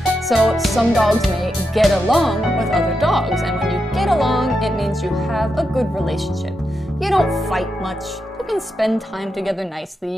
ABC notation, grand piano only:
X:1
M:4/4
L:1/8
Q:"Swing 16ths" 1/4=101
K:A
V:1 name="Grand piano"
[Ff] [Ee]2 [Dd]3 [Dd] [Ee] | [Ff] [Ee]2 [Ff] [Gg]2 [Aa] [Aa]- | [Aa]6 z2 | [EGAc]8 |]
V:2 name="Grand piano" clef=bass
z2 [F,G,D]6 | [G,B,C]4- [G,B,C] [G,B,C] z2 | z [E,F,C] z2 [E,F,C] z3 | A,,,8 |]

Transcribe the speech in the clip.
So some dogs may get along with other dogs, and when you get along, it means you have a good relationship. You don't fight much. You can spend time together nicely.